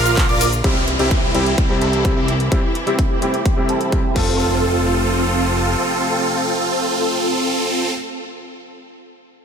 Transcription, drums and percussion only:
0.06 closed hi-hat medium
0.06 shaker soft
0.17 kick loud
0.17 clap loud
0.17 closed hi-hat medium
0.17 ride medium
0.17 shaker soft
0.29 closed hi-hat soft
0.41 open hi-hat loud
0.41 ride medium
0.41 shaker medium
0.53 closed hi-hat medium
0.53 shaker soft
0.64 kick loud
0.64 closed hi-hat medium
0.88 closed hi-hat medium
0.99 closed hi-hat medium
1.11 kick loud
1.11 closed hi-hat medium
1.35 closed hi-hat medium
1.46 closed hi-hat medium
1.58 kick loud
1.58 closed hi-hat medium
1.81 closed hi-hat medium
1.93 closed hi-hat medium
2.05 kick loud
2.05 closed hi-hat medium
2.28 closed hi-hat medium
2.40 closed hi-hat medium
2.52 kick loud
2.52 closed hi-hat medium
2.75 closed hi-hat medium
2.87 closed hi-hat medium
2.99 kick loud
2.99 closed hi-hat medium
3.22 closed hi-hat medium
3.34 closed hi-hat soft
3.46 kick loud
3.46 closed hi-hat medium
3.69 closed hi-hat medium
3.81 closed hi-hat medium
3.92 kick loud
3.92 closed hi-hat medium
4.16 kick loud
4.16 crash medium

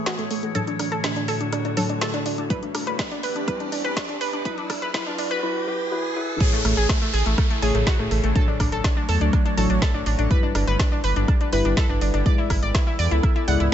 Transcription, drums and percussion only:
0.06 snare loud
0.06 closed hi-hat medium
0.19 closed hi-hat soft
0.31 open hi-hat loud
0.43 closed hi-hat soft
0.55 closed hi-hat medium
0.67 closed hi-hat soft
0.79 cross-stick medium
0.79 open hi-hat loud
0.92 closed hi-hat soft
1.04 snare loud
1.04 closed hi-hat medium
1.16 closed hi-hat soft
1.28 open hi-hat loud
1.41 closed hi-hat soft
1.53 cross-stick medium
1.53 closed hi-hat medium
1.65 closed hi-hat soft
1.77 open hi-hat loud
1.89 closed hi-hat soft
2.01 snare loud
2.01 closed hi-hat medium
2.14 closed hi-hat soft
2.26 open hi-hat loud
2.38 closed hi-hat soft
2.50 kick loud
2.50 closed hi-hat medium
2.63 closed hi-hat soft
2.75 cross-stick medium
2.75 open hi-hat loud
2.87 closed hi-hat soft
2.99 kick loud
2.99 snare loud
2.99 closed hi-hat medium
3.11 closed hi-hat soft
3.23 open hi-hat loud
3.36 closed hi-hat soft
3.48 kick loud
3.48 cross-stick medium
3.48 closed hi-hat medium
3.60 closed hi-hat soft
3.72 open hi-hat loud
3.85 closed hi-hat soft
3.97 kick loud
3.97 snare loud
3.97 closed hi-hat medium
4.09 closed hi-hat soft
4.21 open hi-hat loud
4.33 closed hi-hat soft
4.45 kick loud
4.45 closed hi-hat medium
4.58 closed hi-hat soft
4.70 kick medium
4.70 cross-stick medium
4.70 open hi-hat loud
4.82 closed hi-hat soft
4.94 kick loud
4.94 snare loud
4.94 closed hi-hat medium
5.07 closed hi-hat soft
5.18 open hi-hat loud
5.31 closed hi-hat soft
6.40 kick loud
6.40 closed hi-hat medium
6.40 crash loud
6.65 cross-stick medium
6.65 open hi-hat loud
6.77 closed hi-hat medium
6.89 kick loud
6.89 snare loud
6.89 closed hi-hat medium
7.14 open hi-hat loud
7.26 closed hi-hat medium
7.38 kick loud
7.38 cross-stick medium
7.38 closed hi-hat medium
7.50 closed hi-hat soft
7.62 open hi-hat loud
7.75 closed hi-hat medium
7.87 kick loud
7.87 snare loud
7.87 closed hi-hat medium
8.11 open hi-hat loud
8.24 closed hi-hat medium
8.36 kick loud
8.36 closed hi-hat medium
8.60 kick medium
8.60 cross-stick medium
8.60 open hi-hat loud
8.72 closed hi-hat medium
8.84 kick loud
8.84 snare loud
8.84 closed hi-hat medium
9.09 open hi-hat loud
9.21 closed hi-hat medium
9.33 kick loud
9.33 cross-stick medium
9.33 closed hi-hat medium
9.46 closed hi-hat soft
9.57 open hi-hat loud
9.70 closed hi-hat medium
9.82 kick loud
9.82 snare loud
9.82 closed hi-hat medium
10.06 open hi-hat loud
10.19 closed hi-hat medium
10.31 kick loud
10.31 closed hi-hat medium
10.55 cross-stick medium
10.55 open hi-hat loud
10.67 closed hi-hat medium
10.79 kick loud
10.79 snare loud
10.79 closed hi-hat medium
11.04 open hi-hat loud
11.16 closed hi-hat medium
11.28 kick loud
11.28 cross-stick medium
11.28 closed hi-hat medium
11.41 closed hi-hat soft
11.53 open hi-hat loud
11.65 closed hi-hat soft
11.77 kick loud
11.77 snare loud
11.77 closed hi-hat medium
12.01 open hi-hat loud
12.14 closed hi-hat medium
12.26 kick loud
12.26 closed hi-hat medium
12.50 kick medium
12.50 cross-stick medium
12.50 open hi-hat loud
12.63 closed hi-hat medium
12.75 kick loud
12.75 snare loud
12.75 closed hi-hat medium
12.99 open hi-hat loud
13.11 closed hi-hat medium
13.23 kick loud
13.23 cross-stick medium
13.23 closed hi-hat medium
13.36 closed hi-hat soft
13.48 open hi-hat loud
13.60 closed hi-hat medium

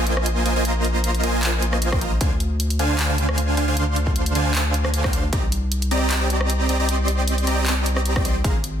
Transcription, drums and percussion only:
0.07 closed hi-hat medium
0.17 cross-stick medium
0.26 closed hi-hat medium
0.46 closed hi-hat medium
0.65 closed hi-hat medium
0.85 closed hi-hat medium
1.04 closed hi-hat medium
1.15 closed hi-hat medium
1.24 closed hi-hat medium
1.43 clap loud
1.43 closed hi-hat medium
1.62 closed hi-hat medium
1.73 cross-stick medium
1.82 closed hi-hat medium
1.92 kick loud
1.92 cross-stick medium
2.01 closed hi-hat medium
2.21 kick loud
2.21 closed hi-hat medium
2.40 closed hi-hat medium
2.60 closed hi-hat medium
2.70 closed hi-hat medium
2.79 closed hi-hat medium
2.99 clap loud
2.99 closed hi-hat medium
3.18 closed hi-hat medium
3.29 cross-stick medium
3.38 closed hi-hat medium
3.57 closed hi-hat medium
3.77 closed hi-hat medium
3.96 closed hi-hat medium
4.07 kick medium
4.16 closed hi-hat medium
4.26 closed hi-hat medium
4.35 closed hi-hat medium
4.55 clap loud
4.55 closed hi-hat medium
4.74 closed hi-hat medium
4.85 cross-stick medium
4.94 closed hi-hat medium
5.04 kick loud
5.04 cross-stick medium
5.04 clap soft
5.13 closed hi-hat medium
5.33 kick loud
5.33 closed hi-hat medium
5.52 closed hi-hat medium
5.72 closed hi-hat medium
5.82 closed hi-hat medium
5.91 closed hi-hat medium
6.11 clap loud
6.11 closed hi-hat medium
6.30 closed hi-hat medium
6.41 cross-stick medium
6.50 closed hi-hat medium
6.69 closed hi-hat medium
6.89 closed hi-hat medium
7.08 closed hi-hat medium
7.28 closed hi-hat medium
7.38 closed hi-hat medium
7.47 closed hi-hat medium
7.66 clap loud
7.66 closed hi-hat medium
7.86 closed hi-hat medium
7.97 cross-stick medium
8.05 closed hi-hat medium
8.16 kick loud
8.16 cross-stick medium
8.25 closed hi-hat medium
8.44 kick loud
8.44 closed hi-hat medium
8.64 closed hi-hat medium

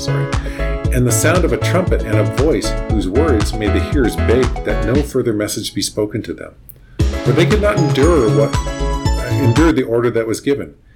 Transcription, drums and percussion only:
0.33 kick loud
0.33 clap loud
0.85 kick loud
0.85 shaker medium
0.98 shaker soft
1.10 shaker medium
1.23 shaker medium
1.36 kick loud
1.36 clap loud
1.36 shaker medium
1.49 shaker medium
1.62 shaker soft
1.74 shaker medium
1.87 kick loud
1.87 shaker medium
2.00 shaker medium
2.13 shaker medium
2.26 shaker medium
2.38 kick loud
2.38 clap loud
2.38 shaker medium
2.51 shaker medium
2.64 shaker soft
2.77 shaker medium
2.90 kick loud
2.90 shaker medium
3.03 closed hi-hat medium
3.03 shaker soft
3.15 shaker medium
3.28 closed hi-hat medium
3.28 shaker medium
3.41 kick loud
3.41 clap loud
3.41 shaker medium
3.54 closed hi-hat medium
3.54 shaker medium
3.67 shaker soft
3.79 closed hi-hat medium
3.79 shaker medium
3.92 kick loud
3.92 shaker medium
4.05 closed hi-hat medium
4.05 shaker medium
4.18 shaker medium
4.31 closed hi-hat medium
4.31 shaker medium
4.43 kick loud
4.43 clap loud
4.43 shaker medium
4.56 closed hi-hat medium
4.56 shaker medium
4.69 shaker soft
4.82 closed hi-hat medium
4.82 shaker medium
4.95 kick loud
4.95 snare medium
7.00 kick loud
7.00 closed hi-hat medium
7.00 crash loud
7.00 shaker medium
7.13 shaker medium
7.26 open hi-hat medium
7.26 shaker medium
7.39 shaker medium
7.39 shaker soft
7.51 kick loud
7.51 clap loud
7.51 closed hi-hat medium
7.51 shaker medium
7.64 shaker medium
7.64 shaker soft
7.77 open hi-hat medium
7.77 shaker soft
7.90 clap medium
7.90 shaker medium
8.03 kick loud
8.03 closed hi-hat medium
8.03 shaker medium
8.15 shaker medium
8.28 open hi-hat medium
8.28 shaker medium
8.41 shaker medium
8.41 shaker soft
8.54 kick loud
8.54 clap loud
8.54 closed hi-hat medium
8.54 shaker medium
8.67 shaker medium
8.80 open hi-hat medium
8.80 shaker medium
8.93 shaker soft
8.93 shaker medium
9.05 kick loud
9.05 closed hi-hat medium
9.05 shaker medium
9.18 shaker medium
9.31 open hi-hat medium
9.31 shaker medium
9.44 shaker medium
9.44 shaker soft
9.57 kick loud
9.57 clap loud
9.57 closed hi-hat medium
9.57 shaker medium

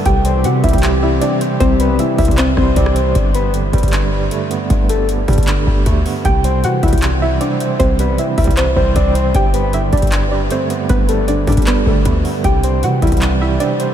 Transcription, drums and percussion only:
0.06 kick loud
0.06 closed hi-hat medium
0.25 closed hi-hat medium
0.44 closed hi-hat medium
0.64 kick loud
0.64 closed hi-hat medium
0.69 closed hi-hat medium
0.73 kick medium
0.73 closed hi-hat medium
0.78 closed hi-hat medium
0.83 clap loud
0.83 closed hi-hat medium
1.22 closed hi-hat medium
1.41 closed hi-hat medium
1.60 kick loud
1.60 closed hi-hat medium
1.80 closed hi-hat medium
1.99 closed hi-hat medium
2.18 kick loud
2.18 closed hi-hat medium
2.18 open hi-hat medium
2.25 kick loud
2.25 closed hi-hat medium
2.31 closed hi-hat medium
2.38 clap loud
2.38 closed hi-hat loud
2.57 kick medium
2.57 cross-stick medium
2.76 kick medium
2.76 closed hi-hat medium
2.86 cross-stick loud
2.96 closed hi-hat medium
3.15 kick loud
3.15 closed hi-hat medium
3.34 closed hi-hat medium
3.54 closed hi-hat medium
3.73 kick medium
3.73 closed hi-hat medium
3.78 closed hi-hat medium
3.83 kick medium
3.83 closed hi-hat medium
3.88 closed hi-hat medium
3.93 clap loud
3.93 closed hi-hat medium
4.31 closed hi-hat medium
4.51 closed hi-hat medium
4.70 kick loud
4.70 closed hi-hat medium
4.89 closed hi-hat medium
5.09 closed hi-hat medium
5.28 kick medium
5.28 closed hi-hat medium
5.28 open hi-hat medium
5.33 closed hi-hat medium
5.38 kick medium
5.38 closed hi-hat medium
5.43 closed hi-hat medium
5.48 clap loud
5.48 closed hi-hat medium
5.67 kick medium
5.86 kick medium
5.86 closed hi-hat medium
6.06 open hi-hat medium
6.25 kick loud
6.25 closed hi-hat medium
6.44 closed hi-hat medium
6.64 closed hi-hat medium
6.83 kick loud
6.83 closed hi-hat medium
6.88 closed hi-hat medium
6.93 kick medium
6.93 closed hi-hat medium
6.98 closed hi-hat medium
7.02 clap loud
7.02 closed hi-hat medium
7.41 closed hi-hat medium
7.60 closed hi-hat medium
7.80 kick loud
7.80 closed hi-hat medium
7.99 closed hi-hat medium
8.18 closed hi-hat medium
8.38 kick loud
8.38 closed hi-hat medium
8.38 open hi-hat medium
8.44 kick medium
8.44 closed hi-hat medium
8.51 closed hi-hat medium
8.57 clap loud
8.57 closed hi-hat medium
8.77 kick medium
8.96 kick medium
8.96 closed hi-hat medium
9.15 closed hi-hat medium
9.35 kick loud
9.35 closed hi-hat medium
9.54 closed hi-hat medium
9.73 closed hi-hat medium
9.93 kick medium
9.93 closed hi-hat medium
9.97 closed hi-hat medium
10.02 kick medium
10.02 closed hi-hat medium
10.07 closed hi-hat medium
10.12 clap loud
10.12 closed hi-hat loud
10.50 closed hi-hat medium
10.70 closed hi-hat medium
10.89 kick loud
10.89 closed hi-hat medium
11.09 closed hi-hat medium
11.28 closed hi-hat medium
11.47 kick medium
11.47 closed hi-hat medium
11.47 open hi-hat medium
11.52 closed hi-hat medium
11.57 kick medium
11.57 closed hi-hat medium
11.62 closed hi-hat medium
11.67 clap loud
11.67 closed hi-hat medium
11.86 kick medium
12.05 kick medium
12.05 closed hi-hat medium
12.25 open hi-hat medium
12.44 kick loud
12.44 closed hi-hat medium
12.63 closed hi-hat medium
12.83 closed hi-hat medium
13.02 kick medium
13.02 closed hi-hat medium
13.07 closed hi-hat medium
13.12 kick medium
13.12 closed hi-hat medium
13.17 closed hi-hat medium
13.22 clap loud
13.22 closed hi-hat medium
13.60 closed hi-hat medium
13.80 closed hi-hat medium

